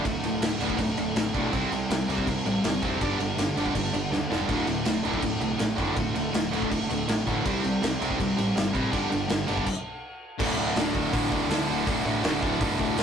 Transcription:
0.05 D1 D2 A2 D3 A3 F#4, kick, crash
0.23 D1 D2 A2, crash
0.41 D1 D2 A2, snare, crash
0.60 D1 D2 A2 D3, crash
0.70 kick
0.78 D1 D2 A2, kick, crash
0.97 D1 D2 A2, crash
1.16 A1 D2 A2, snare, crash
1.34 B1 D2 A2 D3, kick, crash
1.53 C2 C3 G3 C4 E4 G4 C5, kick, crash
1.71 C2 C3 G3, crash
1.90 C2 C3 G3, snare, crash
2.09 C2 C3 G3 C4, crash
2.18 kick
2.27 C2 C3 G3, kick, crash
2.46 A1 C3 G3, crash
2.64 G1 C3 G3, snare, crash
2.82 E1 C3 G3 C4, kick, crash
3.01 G1 G2 D3 G3 B3 D4 G4, kick, crash
3.18 G1 G2 D3, crash
3.37 G1 G2 D3, snare, crash
3.56 G1 G2 D3 G3, crash
3.66 kick
3.74 G1 G2 D3, kick, crash
3.93 G1 G2 D3, crash
4.11 D2 G2 D3, snare
4.30 E1 G2 D3 G3, snare
4.48 D1 D2 A2 D3 A3 F#4, kick, crash
4.67 D1 D2 A2, crash
4.85 D1 D2 A2, snare, crash
5.05 D1 D2 A2 D3, crash
5.14 kick
5.22 D1 D2 A2, kick, crash
5.41 C2 D2 A2, crash
5.59 A1 D2 A2, snare, crash
5.77 F#1 D2 A2 D3, kick, crash
5.96 D1 D2 A2 D3 A3 F#4, kick, crash
6.15 D1 D2 A2, crash
6.34 D1 D2 A2, snare, crash
6.52 D1 D2 A2 D3, crash
6.62 kick
6.72 D1 D2 A2, kick, crash
6.90 D1 D2 A2, crash
7.08 A1 D2 A2, snare, crash
7.27 A1 D2 A2 D3, kick, crash
7.45 C2 C3 G3 C4 E4 G4 C5, kick, crash
7.64 C2 C3 G3, crash
7.83 C2 C3 G3, snare, crash
8.01 C2 C3 G3 C4, crash
8.11 kick
8.20 C2 C3 G3, kick, crash
8.38 A1 C3 G3, crash
8.57 G1 C3 G3, snare, crash
8.74 A1 C3 G3 C4, kick, crash
8.92 G1 G2 D3 G3 B3 D4, kick, crash
8.97 G4
9.10 G1 G2 D3, crash
9.28 G1 G2 D3, snare, crash
9.46 G1 G2 D3 G3, crash
9.57 kick
9.66 kick, crash
10.38 D1 D2 A2 D3, kick, crash
10.43 A3 F#4
10.57 D1 D2 A2 D3
10.75 D1 D2 A2 D3, snare, open hi-hat
10.93 D1 D2 A2 D3, kick
11.12 A1 D2 A2 D3, kick, open hi-hat
11.30 D1 D2 A2 D3, kick
11.49 D2 A2 D3, snare, open hi-hat
11.67 D1 D2 A2 D3 A3 F#4
11.86 D1 D2 A2 D3 A3 F#4, kick, open hi-hat
12.04 A1 D2 A2 D3
12.23 D1 D2 A2 D3, snare, open hi-hat
12.42 D1 D2 A2 D3, kick
12.61 G1 D2 A2 D3, kick, open hi-hat
12.78 D1 D2 A2 D3, kick
12.98 D1 D2 A2 D3, snare, open hi-hat

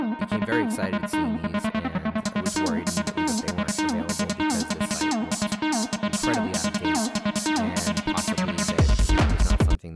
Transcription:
0.01 G#3
0.11 D#4
0.21 G#3
0.32 G#3
0.42 G#3
0.52 D#4
0.62 G#3
0.72 D#4
0.83 G#3
0.93 G#3
1.03 G#3
1.13 D#4
1.23 G#3
1.34 D#4
1.44 G#3
1.54 G#3
1.64 A3
1.74 A3
1.85 C4
1.95 F#3
2.05 A3
2.15 A3
2.25 G#3, closed hi-hat
2.36 G#3
2.46 G#3, open hi-hat
2.56 D#4, closed hi-hat
2.66 G#3, closed hi-hat
2.77 D#4
2.87 G#3, open hi-hat
2.97 G#3, closed hi-hat
3.07 G#3, closed hi-hat
3.17 D#4
3.27 G#3, open hi-hat
3.38 D#4, closed hi-hat
3.48 G#3, closed hi-hat
3.58 G#3
3.68 G#3, open hi-hat
3.79 D#4, closed hi-hat
3.89 G#3, closed hi-hat
3.99 D#4
4.09 G#3, open hi-hat
4.19 G#3, closed hi-hat
4.30 G#3, closed hi-hat
4.40 D#4
4.50 G#3, open hi-hat
4.60 D#4, closed hi-hat
4.70 G#3, closed hi-hat
4.81 G#3
4.91 G#3, open hi-hat
5.01 D#4, closed hi-hat
5.11 G#3, closed hi-hat
5.21 D#4
5.32 G#3, open hi-hat
5.42 G#3, closed hi-hat
5.52 G#3, closed hi-hat
5.62 D#4
5.72 G#3, open hi-hat
5.83 D#4, closed hi-hat
5.93 G#3, closed hi-hat
6.03 G#3
6.13 G#3, open hi-hat
6.23 D#4, closed hi-hat
6.34 G#3, closed hi-hat
6.44 D#4
6.54 G#3, open hi-hat
6.64 G#3, closed hi-hat
6.74 G#3, closed hi-hat
6.85 D#4
6.95 G#3, open hi-hat
7.05 D#4, closed hi-hat
7.15 G#3, closed hi-hat
7.25 G#3
7.36 G#3, open hi-hat
7.46 D#4, closed hi-hat
7.56 G#3, closed hi-hat
7.66 D#4
7.76 G#3, open hi-hat
7.87 G#3, closed hi-hat
7.97 G#3, closed hi-hat
8.07 D#4
8.17 G#3, open hi-hat
8.27 A3, closed hi-hat
8.38 F#3, closed hi-hat
8.48 G#3
8.58 G#3, open hi-hat
8.68 G#3, closed hi-hat
8.78 G#3, kick, closed hi-hat, crash
8.89 G#1 G#3, closed hi-hat
8.99 G#1 G#3, open hi-hat
9.09 G#1 D#4, closed hi-hat
9.19 G#3, kick, clap, closed hi-hat
9.30 G#1 D#4, closed hi-hat
9.40 G#1 G#3, open hi-hat
9.50 G#1 G#3, closed hi-hat
9.60 G#3, kick, closed hi-hat
9.70 F#1 D#4, closed hi-hat

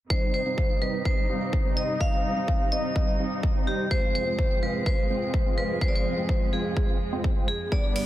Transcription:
0.10 C3 G3 C4 D#4 C5 D#5, kick
0.34 C5
0.46 G3 C4 D#4 C5 F5
0.58 kick
0.82 G3 C4 D#4 B4 C5 D#5
1.05 G3 C4 D#4 C5 D#5, kick
1.29 G3 C4 D#4 C5 F5
1.53 kick
1.65 G3 C4 D#4 C5 D#5
1.77 D#5
2.01 F5, kick
2.36 G3 C4 D#4 C5 F5
2.48 kick
2.72 G3 C4 D#4 C5 D#5
2.96 G3, kick
3.19 G3 C4 D#4 C5 F5
3.43 kick
3.55 G3 C4 D#4 C5 D#5
3.67 G4
3.91 F2 G#3 C4 C5, kick
4.15 C5
4.27 G#3 C4 F4 C5 G5
4.39 kick
4.62 G#3 C4 F4 B4 C5 F5
4.86 G#3 C4 F4 C5, kick
5.10 G#3 C4 F4 C5 G5
5.34 kick
5.46 G#3 C4 F4 C5 F5
5.58 B4
5.81 G#3 C4 C5, kick
5.88 D5
5.96 C5
6.17 G#3 C4 F4 C5 G5
6.29 kick
6.53 G#3 C4 F4 G#4 C5 F5
6.77 G#3, kick
7.12 G#3 C4 F4 C5 G5
7.24 kick
7.36 G#3 C4 F4 C5 G5
7.48 G#4
7.72 G2 D3 G3 B3 D4 B4 D5, kick
7.96 D5, open hi-hat

